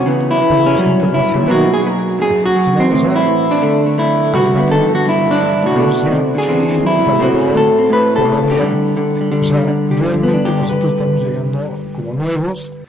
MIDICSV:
0, 0, Header, 1, 2, 480
1, 0, Start_track
1, 0, Key_signature, 1, "major"
1, 0, Tempo, 356506
1, 77, Time_signature, 4, 2, 24, 8
1, 17293, End_track
2, 0, Start_track
2, 0, Title_t, "Hollow-body jazz guitar"
2, 0, Program_c, 0, 26
2, 0, Note_on_c, 0, 61, 72
2, 80, Note_on_c, 0, 49, 75
2, 91, Note_on_c, 0, 52, 47
2, 100, Note_on_c, 0, 59, 51
2, 413, Note_on_c, 0, 64, 86
2, 545, Note_off_c, 0, 52, 0
2, 560, Note_off_c, 0, 49, 0
2, 561, Note_on_c, 0, 52, 58
2, 870, Note_off_c, 0, 61, 0
2, 893, Note_on_c, 0, 61, 86
2, 1018, Note_off_c, 0, 52, 0
2, 1028, Note_off_c, 0, 59, 0
2, 1045, Note_on_c, 0, 42, 69
2, 1049, Note_off_c, 0, 64, 0
2, 1052, Note_on_c, 0, 54, 51
2, 1066, Note_on_c, 0, 55, 45
2, 1518, Note_off_c, 0, 42, 0
2, 1523, Note_on_c, 0, 43, 61
2, 1538, Note_on_c, 0, 64, 84
2, 1830, Note_on_c, 0, 46, 58
2, 1831, Note_off_c, 0, 43, 0
2, 1984, Note_off_c, 0, 54, 0
2, 1991, Note_off_c, 0, 46, 0
2, 1997, Note_on_c, 0, 47, 70
2, 2006, Note_on_c, 0, 54, 51
2, 2007, Note_off_c, 0, 64, 0
2, 2009, Note_off_c, 0, 61, 0
2, 2011, Note_off_c, 0, 55, 0
2, 2017, Note_on_c, 0, 58, 54
2, 2024, Note_on_c, 0, 63, 42
2, 2035, Note_on_c, 0, 66, 91
2, 2325, Note_off_c, 0, 66, 0
2, 2335, Note_on_c, 0, 68, 94
2, 2428, Note_off_c, 0, 68, 0
2, 2461, Note_off_c, 0, 54, 0
2, 2477, Note_on_c, 0, 54, 58
2, 2510, Note_on_c, 0, 70, 98
2, 2954, Note_on_c, 0, 42, 62
2, 2956, Note_off_c, 0, 47, 0
2, 2973, Note_off_c, 0, 70, 0
2, 2986, Note_on_c, 0, 68, 103
2, 3282, Note_off_c, 0, 68, 0
2, 3306, Note_on_c, 0, 66, 97
2, 3423, Note_off_c, 0, 54, 0
2, 3439, Note_on_c, 0, 54, 64
2, 3757, Note_off_c, 0, 58, 0
2, 3767, Note_on_c, 0, 60, 85
2, 3894, Note_off_c, 0, 42, 0
2, 3897, Note_off_c, 0, 54, 0
2, 3910, Note_off_c, 0, 63, 0
2, 3918, Note_on_c, 0, 45, 72
2, 3928, Note_on_c, 0, 52, 53
2, 3934, Note_off_c, 0, 66, 0
2, 4250, Note_on_c, 0, 64, 92
2, 4375, Note_off_c, 0, 52, 0
2, 4391, Note_on_c, 0, 52, 62
2, 4716, Note_off_c, 0, 60, 0
2, 4727, Note_on_c, 0, 62, 89
2, 4853, Note_off_c, 0, 52, 0
2, 4872, Note_on_c, 0, 50, 73
2, 4876, Note_off_c, 0, 45, 0
2, 4886, Note_off_c, 0, 64, 0
2, 4887, Note_on_c, 0, 57, 50
2, 5195, Note_off_c, 0, 57, 0
2, 5200, Note_on_c, 0, 57, 42
2, 5353, Note_off_c, 0, 57, 0
2, 5359, Note_on_c, 0, 57, 57
2, 5373, Note_on_c, 0, 64, 93
2, 5835, Note_on_c, 0, 43, 75
2, 5844, Note_off_c, 0, 62, 0
2, 5844, Note_off_c, 0, 64, 0
2, 5856, Note_on_c, 0, 66, 99
2, 5875, Note_off_c, 0, 57, 0
2, 6159, Note_on_c, 0, 59, 47
2, 6294, Note_off_c, 0, 50, 0
2, 6310, Note_on_c, 0, 50, 58
2, 6325, Note_off_c, 0, 66, 0
2, 6348, Note_on_c, 0, 69, 95
2, 6642, Note_off_c, 0, 69, 0
2, 6662, Note_on_c, 0, 66, 89
2, 6789, Note_off_c, 0, 43, 0
2, 6805, Note_on_c, 0, 43, 63
2, 6812, Note_off_c, 0, 66, 0
2, 6852, Note_on_c, 0, 64, 90
2, 7149, Note_on_c, 0, 62, 103
2, 7272, Note_off_c, 0, 43, 0
2, 7289, Note_on_c, 0, 43, 60
2, 7585, Note_on_c, 0, 45, 60
2, 7592, Note_off_c, 0, 43, 0
2, 7614, Note_off_c, 0, 64, 0
2, 7624, Note_on_c, 0, 66, 87
2, 7740, Note_off_c, 0, 59, 0
2, 7743, Note_off_c, 0, 45, 0
2, 7749, Note_on_c, 0, 47, 75
2, 7751, Note_off_c, 0, 50, 0
2, 7765, Note_on_c, 0, 50, 50
2, 7769, Note_off_c, 0, 62, 0
2, 7774, Note_on_c, 0, 57, 56
2, 7785, Note_on_c, 0, 62, 57
2, 8226, Note_off_c, 0, 47, 0
2, 8232, Note_on_c, 0, 48, 58
2, 8253, Note_off_c, 0, 66, 0
2, 8530, Note_off_c, 0, 50, 0
2, 8544, Note_off_c, 0, 48, 0
2, 8546, Note_on_c, 0, 50, 54
2, 8592, Note_on_c, 0, 68, 87
2, 8703, Note_off_c, 0, 57, 0
2, 8709, Note_off_c, 0, 62, 0
2, 8714, Note_off_c, 0, 50, 0
2, 8716, Note_on_c, 0, 40, 71
2, 8727, Note_on_c, 0, 52, 49
2, 8735, Note_on_c, 0, 60, 48
2, 8742, Note_on_c, 0, 62, 50
2, 9016, Note_off_c, 0, 60, 0
2, 9032, Note_on_c, 0, 60, 44
2, 9191, Note_off_c, 0, 40, 0
2, 9196, Note_on_c, 0, 42, 58
2, 9217, Note_off_c, 0, 68, 0
2, 9242, Note_on_c, 0, 64, 85
2, 9505, Note_off_c, 0, 42, 0
2, 9510, Note_on_c, 0, 44, 59
2, 9657, Note_off_c, 0, 60, 0
2, 9659, Note_off_c, 0, 52, 0
2, 9667, Note_off_c, 0, 62, 0
2, 9676, Note_off_c, 0, 44, 0
2, 9685, Note_on_c, 0, 45, 74
2, 9695, Note_on_c, 0, 57, 53
2, 9697, Note_off_c, 0, 64, 0
2, 9703, Note_on_c, 0, 60, 51
2, 9727, Note_on_c, 0, 66, 92
2, 10143, Note_off_c, 0, 45, 0
2, 10159, Note_on_c, 0, 45, 64
2, 10196, Note_on_c, 0, 69, 96
2, 10476, Note_off_c, 0, 60, 0
2, 10482, Note_on_c, 0, 60, 40
2, 10617, Note_off_c, 0, 45, 0
2, 10633, Note_on_c, 0, 45, 66
2, 10654, Note_off_c, 0, 69, 0
2, 10660, Note_off_c, 0, 66, 0
2, 10676, Note_on_c, 0, 71, 101
2, 10966, Note_off_c, 0, 71, 0
2, 10984, Note_on_c, 0, 69, 93
2, 11089, Note_off_c, 0, 45, 0
2, 11105, Note_on_c, 0, 45, 68
2, 11455, Note_on_c, 0, 67, 72
2, 11577, Note_off_c, 0, 57, 0
2, 11582, Note_off_c, 0, 60, 0
2, 11582, Note_on_c, 0, 50, 75
2, 11589, Note_off_c, 0, 45, 0
2, 11593, Note_on_c, 0, 55, 51
2, 11613, Note_off_c, 0, 69, 0
2, 12058, Note_off_c, 0, 50, 0
2, 12074, Note_on_c, 0, 50, 68
2, 12380, Note_off_c, 0, 55, 0
2, 12397, Note_on_c, 0, 55, 44
2, 12527, Note_off_c, 0, 50, 0
2, 12536, Note_off_c, 0, 55, 0
2, 12543, Note_on_c, 0, 50, 73
2, 12552, Note_on_c, 0, 55, 49
2, 12851, Note_off_c, 0, 55, 0
2, 12867, Note_on_c, 0, 55, 46
2, 13015, Note_off_c, 0, 50, 0
2, 13031, Note_on_c, 0, 50, 61
2, 13328, Note_off_c, 0, 67, 0
2, 13344, Note_on_c, 0, 67, 44
2, 13493, Note_off_c, 0, 67, 0
2, 13511, Note_on_c, 0, 43, 62
2, 13629, Note_off_c, 0, 50, 0
2, 13646, Note_on_c, 0, 50, 58
2, 13773, Note_off_c, 0, 55, 0
2, 13779, Note_on_c, 0, 59, 57
2, 13916, Note_on_c, 0, 62, 56
2, 14074, Note_on_c, 0, 67, 77
2, 14301, Note_off_c, 0, 67, 0
2, 14312, Note_off_c, 0, 59, 0
2, 14317, Note_on_c, 0, 67, 60
2, 14392, Note_off_c, 0, 62, 0
2, 14398, Note_on_c, 0, 71, 62
2, 17293, Note_off_c, 0, 43, 0
2, 17293, Note_off_c, 0, 50, 0
2, 17293, Note_off_c, 0, 67, 0
2, 17293, Note_off_c, 0, 71, 0
2, 17293, End_track
0, 0, End_of_file